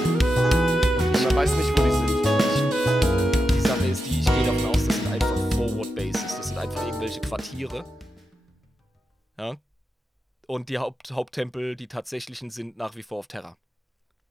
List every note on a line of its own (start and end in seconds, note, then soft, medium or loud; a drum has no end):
0.00 0.36 B3 medium
0.00 0.37 D#4 medium
0.00 0.37 F#4 medium
0.00 0.16 G#4 medium
0.00 0.44 G#4 medium
0.05 0.17 E3 loud
0.05 closed hi-hat medium
0.15 0.24 A#4 medium
0.20 1.02 B4 loud
0.20 kick loud
0.20 open hi-hat medium
0.36 0.49 B2 medium
0.36 1.37 B3 medium
0.36 1.37 D#4 medium
0.36 1.37 F#4 medium
0.36 0.43 G4 medium
0.36 closed hi-hat soft
0.44 1.40 G#4 medium
0.51 0.76 E3 loud
0.51 kick loud
0.51 closed hi-hat loud
0.68 closed hi-hat medium
0.83 kick medium
0.83 closed hi-hat medium
0.99 1.11 E2 medium
0.99 1.50 F#4 loud
0.99 snare soft
0.99 closed hi-hat medium
1.14 snare loud
1.30 kick medium
1.30 closed hi-hat soft
1.46 1.70 D2 medium
1.46 2.25 G#4 loud
1.46 open hi-hat medium
1.62 closed hi-hat medium
1.77 2.14 C#2 loud
1.77 2.15 B3 medium
1.77 2.15 D#4 medium
1.77 2.15 E4 medium
1.77 2.15 G#4 medium
1.77 kick loud
1.77 closed hi-hat medium
1.94 closed hi-hat medium
2.08 closed hi-hat medium
2.24 2.36 G#2 medium
2.24 2.74 B3 medium
2.24 2.74 D#4 medium
2.24 2.74 E4 medium
2.24 2.75 G#4 medium
2.24 2.73 C#5 loud
2.24 snare soft
2.24 closed hi-hat medium
2.40 muted fingered electric bass stroke soft
2.40 snare loud
2.55 2.67 C#3 medium
2.55 closed hi-hat medium
2.71 3.05 B4 loud
2.71 open hi-hat medium
2.86 2.98 B2 medium
2.86 3.02 B3 medium
2.86 3.02 D#4 medium
2.86 3.01 E4 medium
2.86 3.02 G#4 medium
2.86 closed hi-hat soft
3.02 3.27 F#2 loud
3.02 4.02 A#3 medium
3.02 4.03 C#4 medium
3.02 4.03 E4 medium
3.02 4.03 G#4 medium
3.02 3.96 A#4 medium
3.02 kick medium
3.02 closed hi-hat loud
3.18 closed hi-hat medium
3.34 kick medium
3.34 closed hi-hat medium
3.49 3.61 F#1 medium
3.49 kick loud
3.49 snare soft
3.49 closed hi-hat medium
3.65 muted fingered electric bass stroke soft
3.65 snare loud
3.80 3.92 F#2 medium
3.80 closed hi-hat medium
3.97 open hi-hat medium
4.11 4.23 D#2 medium
4.11 closed hi-hat medium
4.26 4.64 G#1 loud
4.26 5.02 B3 medium
4.26 5.02 D#4 medium
4.26 5.02 F#4 medium
4.26 5.03 A#4 loud
4.26 kick loud
4.26 crash medium
4.44 closed hi-hat medium
4.58 closed hi-hat medium
4.74 4.86 G#1 medium
4.74 kick loud
4.74 snare soft
4.74 closed hi-hat medium
4.90 muted fingered electric bass stroke soft
4.90 snare loud
5.05 5.17 G#2 medium
5.05 closed hi-hat soft
5.20 6.21 B3 medium
5.20 6.14 D#4 medium
5.20 6.14 F#4 medium
5.20 6.14 A#4 loud
5.20 kick loud
5.20 closed hi-hat medium
5.36 5.48 F#2 medium
5.36 closed hi-hat soft
5.51 5.76 G#2 loud
5.51 kick loud
5.51 closed hi-hat loud
5.68 closed hi-hat medium
5.83 closed hi-hat medium
5.99 6.11 G#1 medium
5.99 closed hi-hat medium
6.15 6.30 A#4 medium
6.15 6.29 F#5 medium
6.15 snare loud
6.29 6.60 F#4 medium
6.29 6.60 D#5 medium
6.29 closed hi-hat soft
6.45 6.76 F#1 medium
6.45 open hi-hat medium
6.61 6.75 D#4 medium
6.61 6.91 B4 medium
6.61 closed hi-hat soft
6.76 7.13 F1 loud
6.76 7.52 D4 loud
6.76 7.52 D#4 medium
6.76 7.52 G4 medium
6.76 7.52 A4 loud
6.76 closed hi-hat medium
6.93 closed hi-hat medium
7.07 closed hi-hat medium
7.23 7.36 C2 medium
7.23 kick loud
7.23 closed hi-hat medium
7.39 muted fingered electric bass stroke soft
7.39 snare loud
7.54 7.66 F2 medium
7.54 closed hi-hat soft
7.69 8.63 D4 medium
7.69 8.64 D#4 medium
7.69 8.64 G4 medium
7.69 8.64 A4 loud
7.69 kick medium
7.69 closed hi-hat medium
7.85 7.98 D#2 medium
7.85 closed hi-hat soft
8.01 8.26 F2 loud
8.01 kick loud
8.01 snare medium
8.17 snare medium
8.32 high tom medium
8.48 8.60 F1 medium
8.48 high tom medium
8.63 8.88 G1 medium
8.63 mid tom medium
8.79 8.95 B4 medium
8.79 8.95 G5 medium
8.79 mid tom medium
8.95 9.20 F#1 medium
8.95 9.10 G4 medium
8.95 9.10 D#5 medium
8.95 floor tom medium
9.10 9.41 D#4 medium
9.10 9.40 C5 medium
9.10 floor tom medium